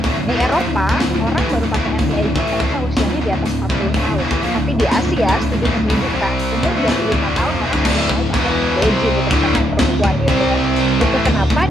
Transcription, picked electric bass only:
\new Staff \with { instrumentName = "Picked electric bass" } { \clef bass \time 4/4 \key d \minor \tempo 4 = 123 d,,16 d,,16 e,,16 a,,16 bes,,16 d,,8 e,,16 d,,16 d,,16 d,,16 a,,16 d,,16 d,,16 e,,16 d,,16 | d,,16 d,,16 d,,16 a,,8 d,,16 d,,8 d,,16 d,,16 d,,16 d,,16 d,,8 c,16 d,,16 | d,,16 d,,16 e,,16 a,,16 bes,,16 d,,8 e,,16 d,,16 d,,16 d,,16 a,,16 d,,16 d,,16 e,,16 d,,16 | c,16 e,,16 c,4 bes,,16 d,16 a,,8 d,,8 f,,8 e,,16 d,,16 |
d,,8 d,,8 e,,4 c,4 d,,8 d,,8 | d,,8 d,,8 c,4. a,,8 d,,8 d,,8 | }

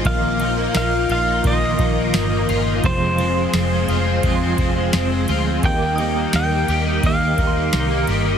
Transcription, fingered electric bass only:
\new Staff \with { instrumentName = "Fingered electric bass" } { \clef bass \time 4/4 \key ees \major \tempo 4 = 86 bes,,4 bes,,8 bes,,8 bes,,8 bes,,8 g,,8 g,,8 | f,,4 f,,8 f,,8 f,,8 f,,8 f,,8 d,8 | ees,4 ees,8 ees,8 ees,8 ees,8 c,8 g,,8 | }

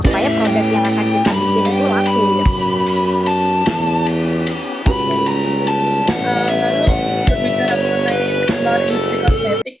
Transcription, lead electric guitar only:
\new Staff \with { instrumentName = "Lead electric guitar" } { \time 12/8 \key a \major \tempo 4. = 50 e''8 g''8 g''8 b''8 g''8 b''4. a''4 r4 | b''8 ais''8 a''8 fis''8 e''8 fis''8 e''8 cis''8 b'8 cis''8 a'4 | }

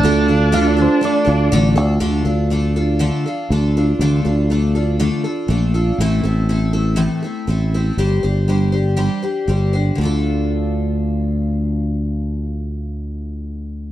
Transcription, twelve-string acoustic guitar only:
\new Staff \with { instrumentName = "Twelve-string acoustic guitar" } { \time 4/4 \key d \minor \tempo 4 = 120 <d a d' f' a'>8 <d' f' a'>8 <d a d' f' a'>8 <d' f' a'>8 <a d' f' a'>8 <d' f' a'>8 <d a d' f' a'>8 <d' f' a'>8 | <d a d' f' a'>8 <d' f' a'>8 <a d' f' a'>8 <d' f' a'>8 <d a d' f' a'>8 <d' f' a'>8 <a d' f' a'>8 <d' f' a'>8 | <d a d' f' a'>8 <d' f' a'>8 <a d' f' a'>8 <d' f' a'>8 <d a d' f' a'>8 <d' f' a'>8 <a d' f' a'>8 <d' f' a'>8 | <a, e a c' e' a'>8 <a c' e' a'>8 <a c' e' a'>8 <a c' e' a'>8 <a, e a c' e' a'>8 <a c' e' a'>8 <a c' e' a'>8 <a c' e' a'>8 |
<g d' g' c''>8 <d' g' c''>8 <g d' g' c''>8 <d' g' c''>8 <g d' g' c''>8 <d' g' c''>8 <g d' g' c''>8 <d' g' c''>8 | <d a d' f' a'>1~ | <d a d' f' a'>1 | }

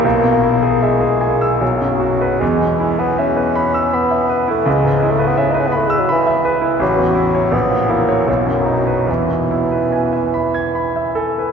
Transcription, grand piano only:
\new Staff \with { instrumentName = "Grand piano" } { \time 3/4 \key e \major \tempo 4 = 78 << { b,,16 b,16 e'16 gis'16 e''16 gis'16 gis''16 e'''16 b,,16 fis,16 fis'16 b'16 | e,16 b,16 e'16 b'16 e''16 b'16 b''16 e'''16 b''16 e''16 b'16 e'16 | cis,16 gis,16 e'16 b'16 e''16 b'16 b''16 e'''16 b''16 e''16 b'16 e'16 | a,,16 e,16 e'16 cis''16 ais,,16 ais,16 e'16 cis''16 b,,16 fis,16 dis'16 b'16 |
e,16 b,16 e'16 b'16 gis''16 e''16 b''16 gis'''16 b''16 e''16 gis''16 b'16 | } \\ { r2. | r2. | r2. | r2. |
r2 r8 a'8 | } >> }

